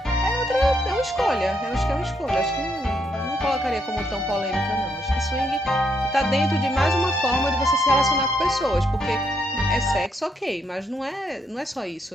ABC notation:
X:1
M:2/4
L:1/16
Q:1/4=107
K:Gm
V:1 name="Violin section"
b3 g3 f2 | e6 z2 | =e4 z2 g2 | ^f2 f6 |
g8- | g2 g6 | a6 c'2- | c'6 z2 |
b8 |]
V:2 name="Cavaquinho"
[DBcf]4 [DBcf]2 [Bcf]2 | [GBef]4 [GBef]2 [Bef]2 | [GA^c=e]4 [GAce]2 [Ace]2 | [DAd^f]4 [DAdf]4 |
[Bdga]4 [Bdga]2 [dga]2 | [cegb]4 [cegb]2 [egb]2 | [Gcfa]4 [Gcfa]2 [cfa]2 | [Gceg]4 [Gceg]4 |
[DBdg]4 [DBdg]2 [Bdg]2 |]
V:3 name="Upright bass" clef=bass
B,,,4 D,,4 | E,,4 B,,,4 | A,,,4 =E,,4 | D,,4 A,,,4 |
G,,,4 D,,4 | C,,4 G,,4 | F,,4 D,,4 | C,,2 B,,,2 A,,,2 G,,,2 |
G,,,4 G,,,4 |]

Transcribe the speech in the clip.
é outra, é uma escolha. Eu acho que é uma escolha. Acho que não, não colocaria como tão polêmica, não. Acho que swing está dentro de mais uma forma de você se relacionar com pessoas, porque é sexo, ok, mas não é, não é só isso.